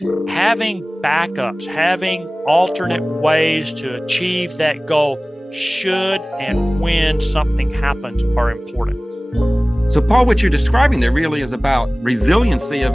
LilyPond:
<<
  \new Staff \with { instrumentName = "FM electric piano" } { \time 4/4 \key bes \lydian \tempo 4 = 74 << { r2 r8 <bes' e''>8 <c'' f''>16 <a' d''>8 r16 | r2. r16 <des'' g''>16 <ees'' aes''>16 <c'' f''>16~ | <c'' f''>16 r2. r8. | r2. <g' c''>16 <c'' f''>16 <aes' des''>16 <g' c''>16 | } \\ { <g d' f' a' bes'>2.~ <g d' f' a' bes'>8 <bes, bes des' aes' c''>8~ | <bes, bes des' aes' c''>2.~ <bes, bes des' aes' c''>8 r8 | <g d' f' a' bes'>2.~ <g d' f' a' bes'>8 <bes, bes des' aes' c''>8~ | <bes, bes des' aes' c''>2.~ <bes, bes des' aes' c''>8 r8 | } >> }
  \new Staff \with { instrumentName = "Sub bass" } { \clef bass \time 4/4 \key bes \lydian r1 | r1 | g,,4 a,,8 g,,16 r16 a,,8 r16 g,,16 r8 bes,,8 | bes,,4 c,8 bes,,16 r16 f,,16 f,,8 r16 bes,,8 r16 aes,,16 | }
>>